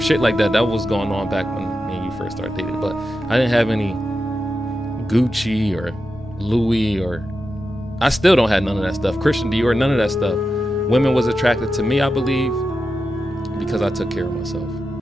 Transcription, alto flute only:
Already playing: E4
0.99 C#4
2.42 D#4
3.22 C#4
8.57 D#4
8.96 E4
9.64 G#4
10.96 A4
11.54 G#4
12.18 F#4
12.69 E4
13.62 F4
13.88 E4
14.15 F4
14.40 E4

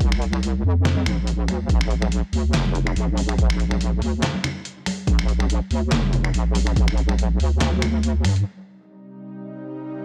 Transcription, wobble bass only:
Already playing: C2
0.64 F2
1.06 A#1
1.48 D2
1.69 A#1
2.33 D2
2.54 F1
2.96 A#1
4.02 D2
5.07 A#1
5.71 D2
5.92 F1
6.34 A#1
7.39 D2
7.61 D2
8.24 G2

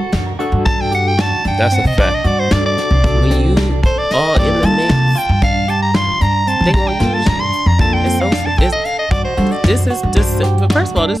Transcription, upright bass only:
0.12 F#2
0.52 G2
1.45 G2
1.84 C3
1.98 G2
2.24 G2
2.51 G2
2.90 C2
4.36 G2
4.63 G3
4.89 C3
5.29 G2
6.21 G2
6.60 F3
6.74 G2
7.00 G2
7.27 G2
7.66 F2
9.11 G2
9.37 G3
9.64 F#2
10.03 G2
10.96 G2

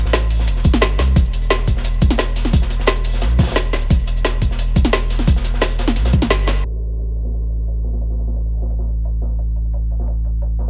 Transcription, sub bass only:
0.05 A1
0.48 E1
0.74 A1
0.82 G1
0.99 C2
1.16 E1
2.79 E1
3.22 B1
3.48 E1
3.73 D1
3.90 E1
5.53 E1
5.96 B1
6.22 G1
6.65 A1

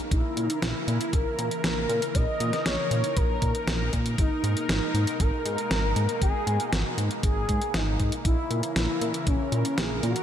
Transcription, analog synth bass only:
0.11 A#1
0.37 A#2
0.62 A#1
0.88 A#2
1.13 A#1
1.38 A#2
1.64 A#1
1.89 A#2
2.15 A#1
2.40 A#2
2.66 A#1
2.91 A#2
3.17 A#1
3.42 A#2
3.67 A#1
3.93 A#2
4.18 G#1
4.43 G#2
4.69 G#1
4.94 G#2
5.20 G#1
5.45 G#2
5.71 G#1
5.96 G#2
6.22 G#1
6.47 G#2
6.72 G#1
6.98 G#2
7.23 G#1
7.49 G#2
7.74 G#1
7.99 G#2
8.25 A#1
8.51 A#2
8.76 A#1
9.01 A#2
9.27 A#1
9.52 A#2
9.77 A#1
10.03 A#2

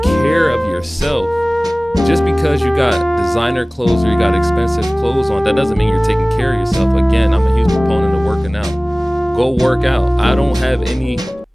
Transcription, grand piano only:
0.04 G3 A#3 D4
0.09 E4
1.96 G3 A#3 C#4 F4
3.85 F3 A3 C4
3.90 E5
5.46 A3 D4
7.65 F3 A3
7.72 C4 E5
10.23 G3 A3 D#4
10.56 G4
10.78 A4
11.04 B4
11.27 C#5

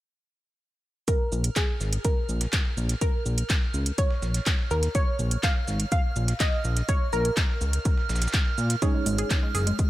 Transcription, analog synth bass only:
1.32 A#1
1.80 G#1
2.29 A#1
2.77 A#1
3.26 A#1
3.74 C#2
4.22 A#1
4.71 D#2
5.19 A#1
5.68 G#1
6.16 A#1
6.64 A#1
7.13 A#1
7.61 C#2
8.09 A#1
8.58 A#2
9.06 G#1
9.55 F#1

